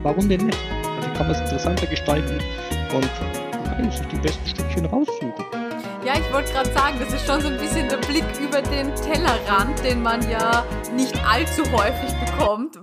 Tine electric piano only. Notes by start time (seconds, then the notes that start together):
6.13 G#3 D#4 F#4
6.17 B4
7.88 G#3 D#4 F#4 B4
8.63 G#3 D#4 F#4 B4
10.38 G#3 D#4 F#4 B4
11.14 D#4 F4 C#5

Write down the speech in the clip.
Warum denn nicht? Dadurch kann man es interessanter gestalten und mal sich die besten Stückchen raussuchen. Ja, ich wollte gerade sagen, das ist schon so ein bisschen der Blick über den Tellerrand, den man ja nicht allzu häufig bekommt.